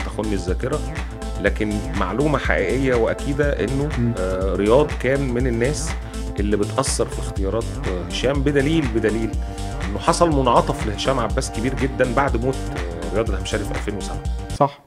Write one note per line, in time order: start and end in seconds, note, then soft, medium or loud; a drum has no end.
0.00 9.28 C4 medium
0.00 0.88 D4 medium
0.00 7.37 A4 medium
0.00 7.37 E5 medium
0.00 7.37 G5 medium
0.12 0.18 A2 medium
0.23 0.40 A1 medium
0.23 0.31 A3 medium
0.23 cross-stick medium
0.23 snare soft
0.23 open hi-hat medium
0.23 tambourine medium
0.37 0.41 A2 medium
0.37 closed hi-hat soft
0.37 closed hi-hat medium
0.48 kick loud
0.48 closed hi-hat medium
0.48 tambourine medium
0.61 0.68 A2 medium
0.61 closed hi-hat soft
0.73 0.89 A1 medium
0.73 0.88 A2 medium
0.73 open hi-hat loud
0.73 tambourine medium
0.86 0.95 E3 medium
0.86 closed hi-hat medium
0.97 1.02 G3 medium
0.97 kick loud
0.97 snare loud
0.97 clap loud
0.97 closed hi-hat medium
0.97 tambourine medium
1.11 1.17 A2 medium
1.11 closed hi-hat soft
1.22 1.38 A1 medium
1.22 1.29 A3 medium
1.22 cross-stick medium
1.22 open hi-hat medium
1.22 tambourine medium
1.35 1.39 A2 medium
1.35 closed hi-hat medium
1.46 kick loud
1.46 closed hi-hat medium
1.46 open hi-hat medium
1.60 1.66 A2 medium
1.71 1.80 A1 loud
1.71 1.86 A2 medium
1.71 open hi-hat loud
1.71 tambourine medium
1.84 1.99 A1 loud
1.84 1.94 E3 medium
1.84 closed hi-hat medium
1.95 2.00 G3 medium
1.95 kick loud
1.95 snare loud
1.95 clap loud
1.95 closed hi-hat medium
1.95 tambourine medium
2.09 2.15 A2 medium
2.09 closed hi-hat soft
2.20 2.37 A1 medium
2.20 2.28 A3 medium
2.20 open hi-hat medium
2.20 tambourine medium
2.34 2.37 A2 medium
2.34 closed hi-hat soft
2.45 kick loud
2.45 closed hi-hat medium
2.45 tambourine medium
2.58 2.64 A2 medium
2.58 snare medium
2.58 closed hi-hat soft
2.69 2.86 A1 medium
2.69 2.84 A2 medium
2.69 open hi-hat loud
2.69 tambourine medium
2.83 2.92 E3 medium
2.83 closed hi-hat medium
2.94 2.98 G3 medium
2.94 kick loud
2.94 snare loud
2.94 clap loud
2.94 closed hi-hat medium
2.94 tambourine medium
3.07 3.14 A2 medium
3.07 closed hi-hat soft
3.19 3.35 A1 medium
3.19 3.26 A3 medium
3.19 cross-stick medium
3.19 open hi-hat medium
3.19 tambourine medium
3.32 3.36 A2 medium
3.32 closed hi-hat soft
3.43 kick loud
3.43 closed hi-hat medium
3.43 tambourine medium
3.57 3.63 A2 medium
3.57 snare soft
3.68 3.76 A1 loud
3.68 3.83 A2 medium
3.68 open hi-hat loud
3.68 tambourine medium
3.81 3.96 A1 loud
3.81 3.90 E3 medium
3.81 closed hi-hat medium
3.92 3.97 G3 medium
3.92 kick loud
3.92 snare loud
3.92 clap loud
3.92 closed hi-hat medium
3.92 tambourine medium
4.06 4.12 A2 medium
4.17 4.33 A1 medium
4.17 4.24 A3 medium
4.17 cross-stick medium
4.17 snare soft
4.17 open hi-hat medium
4.17 tambourine medium
4.30 4.34 A2 medium
4.30 closed hi-hat soft
4.41 kick loud
4.41 closed hi-hat medium
4.41 tambourine medium
4.55 4.61 A2 medium
4.55 closed hi-hat soft
4.66 4.83 A1 medium
4.66 4.81 A2 medium
4.66 open hi-hat loud
4.66 tambourine medium
4.79 4.89 E3 medium
4.79 closed hi-hat medium
4.90 4.95 G3 medium
4.90 kick loud
4.90 snare loud
4.90 clap loud
4.90 closed hi-hat medium
4.90 tambourine medium
5.04 5.10 A2 medium
5.04 closed hi-hat soft
5.15 5.32 A1 medium
5.15 5.23 A3 medium
5.15 cross-stick medium
5.15 open hi-hat medium
5.15 tambourine medium
5.29 5.32 A2 medium
5.29 closed hi-hat soft
5.40 kick loud
5.40 closed hi-hat medium
5.40 open hi-hat medium
5.53 5.59 A2 medium
5.53 closed hi-hat soft
5.64 5.73 A1 loud
5.64 5.79 A2 medium
5.64 open hi-hat loud
5.64 tambourine medium
5.78 5.93 A1 loud
5.78 5.87 E3 medium
5.78 closed hi-hat soft
5.89 5.93 G3 medium
5.89 kick loud
5.89 snare loud
5.89 clap loud
5.89 closed hi-hat medium
5.89 tambourine medium
6.02 6.09 A2 medium
6.02 closed hi-hat soft
6.14 6.30 A1 medium
6.14 6.21 A3 medium
6.14 open hi-hat loud
6.14 tambourine medium
6.27 6.31 A2 medium
6.27 closed hi-hat soft
6.37 kick loud
6.37 closed hi-hat medium
6.37 tambourine medium
6.52 6.58 A2 medium
6.52 snare soft
6.52 closed hi-hat soft
6.63 6.70 A2 medium
6.63 6.79 A2 medium
6.63 open hi-hat loud
6.63 tambourine medium
6.76 6.80 A2 medium
6.76 closed hi-hat soft
6.87 6.95 D3 medium
6.87 kick loud
6.87 snare loud
6.87 clap loud
6.87 closed hi-hat medium
6.87 tambourine medium
7.01 7.10 C3 medium
7.01 closed hi-hat soft
7.12 7.28 A1 medium
7.12 7.27 C3 medium
7.12 cross-stick medium
7.12 open hi-hat medium
7.12 tambourine medium
7.25 7.32 A2 medium
7.25 closed hi-hat soft
7.37 14.56 D4 medium
7.37 kick loud
7.37 closed hi-hat medium
7.37 tambourine medium
7.50 7.56 G2 medium
7.50 snare soft
7.59 7.70 G1 loud
7.59 7.76 G2 medium
7.59 14.56 A#4 medium
7.59 open hi-hat loud
7.59 tambourine medium
7.65 14.56 G5 medium
7.75 7.89 G1 loud
7.75 7.84 D3 medium
7.75 closed hi-hat soft
7.79 14.56 F5 medium
7.86 7.90 F3 medium
7.86 kick loud
7.86 snare loud
7.86 clap loud
7.86 closed hi-hat medium
7.86 tambourine medium
7.99 8.05 G2 medium
8.10 8.27 G1 medium
8.10 8.18 G3 medium
8.10 open hi-hat medium
8.10 tambourine medium
8.24 8.27 G2 medium
8.24 closed hi-hat soft
8.24 mid tom medium
8.34 kick loud
8.34 closed hi-hat medium
8.34 tambourine medium
8.48 8.54 G2 medium
8.48 closed hi-hat soft
8.59 8.76 G1 medium
8.59 8.74 G2 medium
8.59 open hi-hat loud
8.59 tambourine medium
8.73 8.82 D3 medium
8.73 closed hi-hat medium
8.84 8.88 F3 medium
8.84 kick loud
8.84 snare loud
8.84 clap loud
8.84 closed hi-hat medium
8.84 tambourine medium
8.97 9.04 G2 medium
8.97 closed hi-hat soft
9.09 9.25 G1 medium
9.09 9.16 G3 medium
9.09 cross-stick medium
9.09 open hi-hat medium
9.09 tambourine medium
9.22 9.26 G2 medium
9.22 closed hi-hat soft
9.33 kick loud
9.33 closed hi-hat medium
9.33 open hi-hat medium
9.47 9.53 G2 medium
9.58 9.66 G1 loud
9.58 9.73 G2 medium
9.58 open hi-hat loud
9.58 tambourine medium
9.71 9.86 G1 loud
9.71 9.80 D3 medium
9.71 closed hi-hat medium
9.82 9.87 F3 medium
9.82 kick loud
9.82 snare loud
9.82 clap loud
9.82 closed hi-hat medium
9.82 tambourine medium
9.96 10.02 G2 medium
9.96 closed hi-hat soft
10.07 10.24 G1 medium
10.07 10.14 G3 medium
10.07 cross-stick medium
10.07 open hi-hat medium
10.07 tambourine medium
10.20 10.24 G2 medium
10.20 closed hi-hat medium
10.20 mid tom medium
10.32 kick loud
10.32 closed hi-hat medium
10.32 tambourine medium
10.45 10.51 G2 medium
10.45 snare medium
10.45 closed hi-hat soft
10.56 10.73 G1 medium
10.56 10.71 G2 medium
10.56 open hi-hat loud
10.56 mid tom medium
10.56 tambourine medium
10.70 10.79 D3 medium
10.70 closed hi-hat medium
10.81 10.85 F3 medium
10.81 kick loud
10.81 snare loud
10.81 clap loud
10.81 closed hi-hat medium
10.81 mid tom loud
10.81 tambourine medium
10.94 11.00 G2 medium
10.94 closed hi-hat soft
11.05 11.22 G1 medium
11.05 11.13 G3 medium
11.05 cross-stick medium
11.05 open hi-hat medium
11.05 tambourine medium
11.19 11.22 G2 medium
11.19 closed hi-hat medium
11.19 mid tom loud
11.30 kick loud
11.30 closed hi-hat medium
11.30 tambourine medium
11.43 11.50 G2 medium
11.43 snare soft
11.54 11.63 G1 loud
11.54 11.69 G2 medium
11.54 open hi-hat loud
11.54 tambourine medium
11.68 11.83 G1 loud
11.68 11.77 D3 medium
11.68 closed hi-hat medium
11.79 11.84 F3 medium
11.79 kick loud
11.79 snare loud
11.79 clap loud
11.79 closed hi-hat medium
11.79 tambourine medium
11.93 11.99 G2 medium
12.03 12.20 G1 medium
12.03 12.11 G3 medium
12.03 cross-stick medium
12.03 snare soft
12.03 open hi-hat medium
12.03 tambourine medium
12.17 12.21 G2 medium
12.17 closed hi-hat medium
12.17 closed hi-hat soft
12.17 mid tom medium
12.28 kick loud
12.28 closed hi-hat medium
12.28 tambourine medium
12.42 12.48 G2 medium
12.42 closed hi-hat soft
12.53 12.69 G1 medium
12.53 12.68 G2 medium
12.53 open hi-hat loud
12.53 tambourine medium
12.66 12.76 D3 medium
12.66 closed hi-hat medium
12.77 12.82 F3 medium
12.77 kick medium
12.77 snare loud
12.77 clap loud
12.77 closed hi-hat medium
12.77 tambourine medium
12.91 12.97 G2 medium
12.91 closed hi-hat soft
13.02 13.19 G1 medium
13.02 13.10 G3 medium
13.02 cross-stick medium
13.02 snare loud
13.02 open hi-hat medium
13.02 tambourine medium
13.16 13.19 G2 medium
13.16 closed hi-hat medium
13.26 kick loud
13.26 closed hi-hat medium
13.26 open hi-hat medium
13.40 13.46 G2 medium
13.40 closed hi-hat soft
13.51 13.60 G1 loud
13.51 13.66 G2 medium
13.51 open hi-hat loud
13.51 tambourine medium
13.65 13.80 G1 loud
13.65 13.74 D3 medium
13.65 closed hi-hat medium
13.76 13.80 F3 medium
13.76 kick loud
13.76 snare loud
13.76 clap loud
13.76 closed hi-hat medium
13.76 tambourine medium
13.89 13.96 G2 medium
13.89 closed hi-hat soft
14.00 14.17 G1 medium
14.00 14.08 G3 medium
14.00 open hi-hat medium
14.00 tambourine medium
14.14 14.18 G2 medium
14.14 closed hi-hat medium
14.14 mid tom medium
14.25 kick loud
14.25 closed hi-hat medium
14.25 tambourine medium
14.38 14.45 G2 medium
14.38 snare soft
14.38 closed hi-hat soft
14.50 14.56 G1 loud
14.50 14.56 G2 medium
14.50 open hi-hat loud
14.50 mid tom medium
14.50 tambourine medium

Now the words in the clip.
تخني الذاكرة لكن معلومة حقيقية وأكيدة إنه. آه، رياض كان من الناس اللي بتأثر في اختيارات آه، هشام بدليل بدليل إنه حصل منعطف لهشام عباس كبير جدا بعد موت آه، رياض الهمشري في 2007 صح